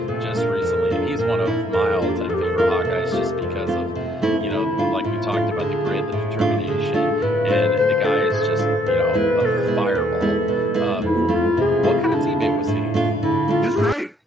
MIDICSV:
0, 0, Header, 1, 3, 480
1, 0, Start_track
1, 0, Tempo, 550964
1, 67, Time_signature, 2, 2, 24, 8
1, 5347, Tempo, 543971
1, 12218, End_track
2, 0, Start_track
2, 0, Title_t, "Clarinet"
2, 0, Program_c, 0, 71
2, 0, Note_on_c, 0, 65, 71
2, 76, Note_on_c, 0, 69, 78
2, 89, Note_off_c, 0, 65, 0
2, 323, Note_on_c, 0, 70, 90
2, 336, Note_off_c, 0, 69, 0
2, 794, Note_on_c, 0, 69, 71
2, 807, Note_off_c, 0, 70, 0
2, 1027, Note_on_c, 0, 70, 76
2, 1040, Note_off_c, 0, 69, 0
2, 1272, Note_off_c, 0, 70, 0
2, 1506, Note_on_c, 0, 70, 89
2, 1746, Note_on_c, 0, 65, 82
2, 1760, Note_off_c, 0, 70, 0
2, 1816, Note_on_c, 0, 67, 58
2, 1829, Note_off_c, 0, 65, 0
2, 1875, Note_on_c, 0, 65, 74
2, 1888, Note_off_c, 0, 67, 0
2, 2003, Note_on_c, 0, 69, 97
2, 2016, Note_off_c, 0, 65, 0
2, 2044, Note_on_c, 0, 67, 81
2, 2057, Note_off_c, 0, 69, 0
2, 2117, Note_on_c, 0, 69, 89
2, 2130, Note_off_c, 0, 67, 0
2, 2238, Note_off_c, 0, 69, 0
2, 2242, Note_on_c, 0, 70, 100
2, 2352, Note_off_c, 0, 70, 0
2, 2357, Note_on_c, 0, 69, 81
2, 2724, Note_on_c, 0, 67, 68
2, 2737, Note_off_c, 0, 69, 0
2, 2961, Note_on_c, 0, 65, 78
2, 2974, Note_off_c, 0, 67, 0
2, 3439, Note_off_c, 0, 65, 0
2, 3911, Note_on_c, 0, 64, 86
2, 4403, Note_on_c, 0, 65, 82
2, 4416, Note_off_c, 0, 64, 0
2, 4803, Note_on_c, 0, 69, 68
2, 4816, Note_off_c, 0, 65, 0
2, 4871, Note_on_c, 0, 68, 94
2, 4884, Note_off_c, 0, 69, 0
2, 5590, Note_off_c, 0, 68, 0
2, 5816, Note_on_c, 0, 68, 89
2, 6067, Note_on_c, 0, 69, 85
2, 6080, Note_off_c, 0, 68, 0
2, 6305, Note_on_c, 0, 71, 86
2, 6318, Note_off_c, 0, 69, 0
2, 6560, Note_on_c, 0, 72, 95
2, 6573, Note_off_c, 0, 71, 0
2, 6794, Note_off_c, 0, 72, 0
2, 6799, Note_on_c, 0, 72, 111
2, 7035, Note_on_c, 0, 69, 97
2, 7048, Note_off_c, 0, 72, 0
2, 7276, Note_off_c, 0, 69, 0
2, 7286, Note_on_c, 0, 69, 84
2, 7729, Note_off_c, 0, 69, 0
2, 7767, Note_on_c, 0, 72, 86
2, 8020, Note_on_c, 0, 71, 97
2, 8033, Note_off_c, 0, 72, 0
2, 8273, Note_on_c, 0, 69, 87
2, 8286, Note_off_c, 0, 71, 0
2, 8385, Note_on_c, 0, 68, 69
2, 8398, Note_off_c, 0, 69, 0
2, 8612, Note_off_c, 0, 68, 0
2, 8621, Note_on_c, 0, 71, 78
2, 8739, Note_on_c, 0, 69, 78
2, 8752, Note_off_c, 0, 71, 0
2, 9449, Note_off_c, 0, 69, 0
2, 9691, Note_on_c, 0, 64, 90
2, 9939, Note_on_c, 0, 65, 102
2, 9953, Note_off_c, 0, 64, 0
2, 10169, Note_off_c, 0, 65, 0
2, 10177, Note_on_c, 0, 68, 102
2, 10503, Note_off_c, 0, 68, 0
2, 10545, Note_on_c, 0, 64, 95
2, 10651, Note_on_c, 0, 62, 78
2, 10664, Note_off_c, 0, 64, 0
2, 11362, Note_off_c, 0, 62, 0
2, 11605, Note_on_c, 0, 64, 85
2, 11856, Note_on_c, 0, 65, 86
2, 11869, Note_off_c, 0, 64, 0
2, 12073, Note_on_c, 0, 68, 95
2, 12086, Note_off_c, 0, 65, 0
2, 12218, Note_off_c, 0, 68, 0
2, 12218, End_track
3, 0, Start_track
3, 0, Title_t, "Nylon-string guitar"
3, 0, Program_c, 1, 24
3, 70, Note_on_c, 1, 46, 63
3, 301, Note_on_c, 1, 58, 54
3, 313, Note_on_c, 1, 62, 55
3, 322, Note_on_c, 1, 65, 59
3, 426, Note_off_c, 1, 58, 0
3, 429, Note_off_c, 1, 46, 0
3, 432, Note_off_c, 1, 62, 0
3, 436, Note_off_c, 1, 65, 0
3, 539, Note_on_c, 1, 41, 71
3, 787, Note_on_c, 1, 58, 57
3, 795, Note_on_c, 1, 62, 61
3, 803, Note_on_c, 1, 65, 63
3, 904, Note_off_c, 1, 41, 0
3, 910, Note_off_c, 1, 58, 0
3, 914, Note_off_c, 1, 62, 0
3, 918, Note_off_c, 1, 65, 0
3, 1033, Note_on_c, 1, 46, 71
3, 1267, Note_on_c, 1, 58, 61
3, 1274, Note_on_c, 1, 62, 58
3, 1282, Note_on_c, 1, 64, 70
3, 1391, Note_off_c, 1, 58, 0
3, 1392, Note_off_c, 1, 46, 0
3, 1395, Note_off_c, 1, 62, 0
3, 1399, Note_off_c, 1, 64, 0
3, 1510, Note_on_c, 1, 41, 74
3, 1758, Note_on_c, 1, 58, 71
3, 1763, Note_on_c, 1, 62, 55
3, 1765, Note_on_c, 1, 65, 71
3, 1871, Note_off_c, 1, 41, 0
3, 1878, Note_off_c, 1, 58, 0
3, 1880, Note_off_c, 1, 62, 0
3, 1881, Note_off_c, 1, 65, 0
3, 1999, Note_on_c, 1, 41, 62
3, 2247, Note_on_c, 1, 57, 53
3, 2253, Note_on_c, 1, 60, 50
3, 2261, Note_on_c, 1, 65, 58
3, 2356, Note_off_c, 1, 41, 0
3, 2362, Note_off_c, 1, 57, 0
3, 2366, Note_off_c, 1, 60, 0
3, 2370, Note_off_c, 1, 65, 0
3, 2482, Note_on_c, 1, 48, 70
3, 2715, Note_on_c, 1, 57, 63
3, 2728, Note_on_c, 1, 60, 57
3, 2732, Note_on_c, 1, 65, 73
3, 2837, Note_off_c, 1, 48, 0
3, 2837, Note_off_c, 1, 57, 0
3, 2843, Note_off_c, 1, 60, 0
3, 2845, Note_off_c, 1, 65, 0
3, 2980, Note_on_c, 1, 41, 64
3, 3196, Note_on_c, 1, 57, 60
3, 3208, Note_on_c, 1, 60, 50
3, 3212, Note_on_c, 1, 65, 59
3, 3317, Note_off_c, 1, 57, 0
3, 3323, Note_off_c, 1, 60, 0
3, 3325, Note_off_c, 1, 65, 0
3, 3327, Note_off_c, 1, 41, 0
3, 3445, Note_on_c, 1, 48, 70
3, 3676, Note_on_c, 1, 57, 78
3, 3682, Note_on_c, 1, 60, 71
3, 3686, Note_on_c, 1, 64, 90
3, 3796, Note_off_c, 1, 57, 0
3, 3798, Note_off_c, 1, 48, 0
3, 3799, Note_off_c, 1, 60, 0
3, 3800, Note_off_c, 1, 64, 0
3, 3926, Note_on_c, 1, 50, 61
3, 4163, Note_on_c, 1, 57, 52
3, 4168, Note_on_c, 1, 62, 59
3, 4175, Note_on_c, 1, 65, 68
3, 4277, Note_off_c, 1, 50, 0
3, 4279, Note_off_c, 1, 57, 0
3, 4281, Note_off_c, 1, 62, 0
3, 4285, Note_off_c, 1, 65, 0
3, 4395, Note_on_c, 1, 45, 71
3, 4635, Note_on_c, 1, 57, 74
3, 4644, Note_on_c, 1, 62, 63
3, 4649, Note_on_c, 1, 65, 73
3, 4750, Note_off_c, 1, 45, 0
3, 4753, Note_off_c, 1, 57, 0
3, 4758, Note_off_c, 1, 62, 0
3, 4761, Note_off_c, 1, 65, 0
3, 4874, Note_on_c, 1, 50, 72
3, 5097, Note_on_c, 1, 57, 61
3, 5107, Note_on_c, 1, 62, 58
3, 5111, Note_on_c, 1, 65, 69
3, 5223, Note_off_c, 1, 57, 0
3, 5228, Note_off_c, 1, 50, 0
3, 5228, Note_off_c, 1, 62, 0
3, 5230, Note_off_c, 1, 65, 0
3, 5335, Note_on_c, 1, 45, 75
3, 5569, Note_on_c, 1, 57, 75
3, 5578, Note_on_c, 1, 62, 67
3, 5588, Note_on_c, 1, 65, 98
3, 5700, Note_off_c, 1, 45, 0
3, 5700, Note_off_c, 1, 57, 0
3, 5705, Note_off_c, 1, 62, 0
3, 5710, Note_off_c, 1, 65, 0
3, 5819, Note_on_c, 1, 50, 66
3, 6052, Note_on_c, 1, 57, 65
3, 6058, Note_on_c, 1, 62, 58
3, 6063, Note_on_c, 1, 65, 68
3, 6183, Note_off_c, 1, 57, 0
3, 6184, Note_off_c, 1, 50, 0
3, 6186, Note_off_c, 1, 62, 0
3, 6187, Note_off_c, 1, 65, 0
3, 6304, Note_on_c, 1, 45, 68
3, 6534, Note_on_c, 1, 57, 67
3, 6546, Note_on_c, 1, 62, 58
3, 6553, Note_on_c, 1, 65, 74
3, 6665, Note_off_c, 1, 57, 0
3, 6667, Note_off_c, 1, 45, 0
3, 6671, Note_off_c, 1, 62, 0
3, 6674, Note_off_c, 1, 65, 0
3, 6789, Note_on_c, 1, 50, 64
3, 7022, Note_on_c, 1, 57, 62
3, 7028, Note_on_c, 1, 62, 49
3, 7033, Note_on_c, 1, 65, 66
3, 7150, Note_off_c, 1, 50, 0
3, 7150, Note_off_c, 1, 57, 0
3, 7151, Note_off_c, 1, 62, 0
3, 7155, Note_off_c, 1, 65, 0
3, 7258, Note_on_c, 1, 45, 64
3, 7499, Note_on_c, 1, 57, 62
3, 7506, Note_on_c, 1, 62, 51
3, 7512, Note_on_c, 1, 65, 66
3, 7625, Note_off_c, 1, 45, 0
3, 7629, Note_off_c, 1, 57, 0
3, 7632, Note_off_c, 1, 62, 0
3, 7635, Note_off_c, 1, 65, 0
3, 7753, Note_on_c, 1, 40, 72
3, 7992, Note_on_c, 1, 56, 60
3, 8000, Note_on_c, 1, 59, 57
3, 8007, Note_on_c, 1, 64, 77
3, 8113, Note_off_c, 1, 40, 0
3, 8116, Note_off_c, 1, 56, 0
3, 8119, Note_off_c, 1, 59, 0
3, 8123, Note_off_c, 1, 64, 0
3, 8229, Note_on_c, 1, 47, 72
3, 8463, Note_on_c, 1, 56, 61
3, 8468, Note_on_c, 1, 59, 56
3, 8474, Note_on_c, 1, 64, 78
3, 8591, Note_off_c, 1, 47, 0
3, 8591, Note_off_c, 1, 56, 0
3, 8594, Note_off_c, 1, 59, 0
3, 8597, Note_off_c, 1, 64, 0
3, 8712, Note_on_c, 1, 40, 62
3, 8939, Note_on_c, 1, 56, 66
3, 8943, Note_on_c, 1, 59, 56
3, 8951, Note_on_c, 1, 64, 75
3, 9070, Note_off_c, 1, 56, 0
3, 9071, Note_off_c, 1, 59, 0
3, 9073, Note_off_c, 1, 40, 0
3, 9075, Note_off_c, 1, 64, 0
3, 9181, Note_on_c, 1, 47, 68
3, 9411, Note_on_c, 1, 56, 88
3, 9416, Note_on_c, 1, 59, 71
3, 9422, Note_on_c, 1, 64, 86
3, 9545, Note_off_c, 1, 56, 0
3, 9547, Note_off_c, 1, 47, 0
3, 9548, Note_off_c, 1, 59, 0
3, 9550, Note_off_c, 1, 64, 0
3, 9653, Note_on_c, 1, 41, 71
3, 9889, Note_on_c, 1, 57, 69
3, 9894, Note_on_c, 1, 60, 53
3, 9899, Note_on_c, 1, 65, 68
3, 10022, Note_off_c, 1, 41, 0
3, 10024, Note_off_c, 1, 57, 0
3, 10027, Note_off_c, 1, 60, 0
3, 10028, Note_off_c, 1, 65, 0
3, 10143, Note_on_c, 1, 48, 76
3, 10372, Note_on_c, 1, 57, 68
3, 10375, Note_on_c, 1, 60, 63
3, 10381, Note_on_c, 1, 65, 69
3, 10505, Note_off_c, 1, 57, 0
3, 10507, Note_off_c, 1, 48, 0
3, 10507, Note_off_c, 1, 60, 0
3, 10509, Note_off_c, 1, 65, 0
3, 10624, Note_on_c, 1, 50, 72
3, 10875, Note_on_c, 1, 57, 62
3, 10883, Note_on_c, 1, 62, 55
3, 10890, Note_on_c, 1, 65, 66
3, 10987, Note_off_c, 1, 50, 0
3, 10996, Note_off_c, 1, 57, 0
3, 11000, Note_off_c, 1, 62, 0
3, 11004, Note_off_c, 1, 65, 0
3, 11114, Note_on_c, 1, 45, 72
3, 11350, Note_on_c, 1, 57, 80
3, 11359, Note_on_c, 1, 62, 74
3, 11371, Note_on_c, 1, 65, 94
3, 11471, Note_off_c, 1, 45, 0
3, 11473, Note_off_c, 1, 57, 0
3, 11477, Note_off_c, 1, 62, 0
3, 11483, Note_off_c, 1, 65, 0
3, 11603, Note_on_c, 1, 50, 76
3, 11825, Note_on_c, 1, 57, 63
3, 11834, Note_on_c, 1, 62, 62
3, 11848, Note_on_c, 1, 65, 76
3, 11949, Note_off_c, 1, 57, 0
3, 11953, Note_off_c, 1, 62, 0
3, 11955, Note_off_c, 1, 50, 0
3, 11960, Note_off_c, 1, 65, 0
3, 12083, Note_on_c, 1, 45, 70
3, 12218, Note_off_c, 1, 45, 0
3, 12218, End_track
0, 0, End_of_file